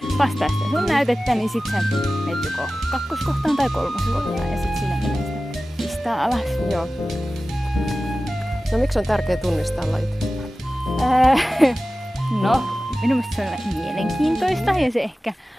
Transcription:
Already playing: grand piano D#3 C4 C#4 G4 G#4, flute C#6
0.10 upright bass G2, flute C6, hi-hat pedal, ride
0.35 flute C#6, snare
0.48 upright bass G#2, ride
0.75 flute F6
0.86 upright bass A2, hi-hat pedal, ride
1.14 flute F#5
1.26 upright bass A#2, flute G5, ride
1.42 flute C6
1.55 flute D#6
1.65 upright bass G#2, flute G6, hi-hat pedal, ride
1.78 snare
1.91 grand piano D#3 C#4 F4 G#4 C#5, flute F6, snare, ride
2.04 upright bass G2, flute D#6, ride
2.31 flute F6
2.43 upright bass F2, flute G6, hi-hat pedal, ride
2.69 flute E6, ride
2.82 upright bass D#2, flute F6, ride
3.09 flute E6
3.21 upright bass C#2, flute D#6, hi-hat pedal, ride
3.46 flute C#6, muted upright bass stroke, snare
3.60 upright bass C2, flute D#6, ride
3.86 muted upright bass stroke
3.98 upright bass G1, hi-hat pedal, ride
4.25 grand piano F3 A#3 D#4 G#4 C5, muted upright bass stroke
4.33 flute G5
4.37 upright bass F1, flute G#5, ride
4.63 kick, ride
4.76 upright bass C2, hi-hat pedal, ride
5.01 grand piano D3 G#3 G4 C5 D#5, snare, ride
5.15 upright bass D2, flute F5, ride
5.54 upright bass D#2, flute D#5, hi-hat pedal, ride
5.79 flute D5, snare, ride
5.93 upright bass F2
6.31 upright bass D2, flute C5, hi-hat pedal, ride
6.45 upright bass C2
6.58 upright bass G#1, grand piano F3 A#3 D#4 G#4 C5
6.71 upright bass D#2, ride
6.84 upright bass C2
6.97 upright bass G#1, grand piano F3 A#3 D#4 G#4 C5
7.10 upright bass D2, hi-hat pedal, ride
7.36 ride
7.49 upright bass C2, flute G#5, ride
7.74 grand piano D#3 G3 G#3 D4 A#4, kick
7.87 upright bass A#1, hi-hat pedal, ride
8.26 upright bass G#1, flute F5, ride
8.52 kick
8.65 upright bass F#1, flute D#5, hi-hat pedal, ride
8.92 flute D#5
9.03 upright bass F1, flute D#5, ride
9.43 upright bass G1, flute C5, hi-hat pedal, ride
9.82 upright bass G#1, ride
10.20 upright bass A#1, grand piano G#3 D4 G4 C5 D#5, hi-hat pedal, ride
10.46 muted upright bass stroke
10.59 upright bass C2, ride
10.63 flute C6
10.86 grand piano F3 A#3 D#4 G#4 C5
10.98 upright bass D2, hi-hat pedal, ride
11.24 flute G#5, kick, ride
11.37 upright bass D#2
11.50 snare
11.63 snare
11.76 upright bass G#2, flute F5, hi-hat pedal, ride
12.14 upright bass C3, flute C6, ride
12.41 grand piano G3 C4 F4 A#4 D5
12.53 upright bass A#2, hi-hat pedal, ride
12.92 upright bass G#2, flute A#5, ride
13.31 upright bass F2, flute G#5, hi-hat pedal, ride
13.45 snare
13.58 snare, ride
13.70 upright bass D#2, flute G#5, ride
13.98 grand piano F3 A#3 D#4 G#4 C5
14.09 upright bass D2, hi-hat pedal, ride
14.22 snare
14.35 muted upright bass stroke, snare, ride
14.48 upright bass C2, flute F5, ride
14.74 flute D#5, ride

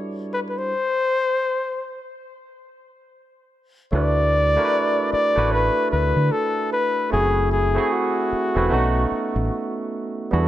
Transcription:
Already playing: tine electric piano G3 D4 E4 F#4 A4 D5
0.34 flugelhorn B4
0.49 flugelhorn B4
0.58 flugelhorn C5
3.92 fingered electric bass D2, tine electric piano A3 D4 E4 F#4 B4, flugelhorn D5
4.56 tine electric piano A3 D4 E4 F#4 A#4
4.65 tine electric piano B4
5.13 flugelhorn D5, muted fingered electric bass stroke
5.35 fingered electric bass A1, tine electric piano A3 D4 E4 F#4 B4
5.52 flugelhorn B4
5.91 fingered electric bass D2, flugelhorn B4
6.16 fingered electric bass D3
6.32 flugelhorn A4
6.73 flugelhorn B4
7.10 fingered electric bass F#1, tine electric piano A3 C4 E4 F#4 G#4, flugelhorn G#4
7.52 flugelhorn G#4
7.75 tine electric piano A3 C4 E4 F#4 G#4
7.92 flugelhorn F#4
8.32 muted fingered electric bass stroke
8.55 fingered electric bass E1, tine electric piano A3 C4 E4 F#4 B4
8.70 fingered electric bass B1, tine electric piano A3 B3 C#4 D#4 F#4
9.12 muted fingered electric bass stroke
9.36 fingered electric bass A1
10.31 fingered electric bass E2, tine electric piano G3 B3 D4 E4 F#4, flugelhorn A4

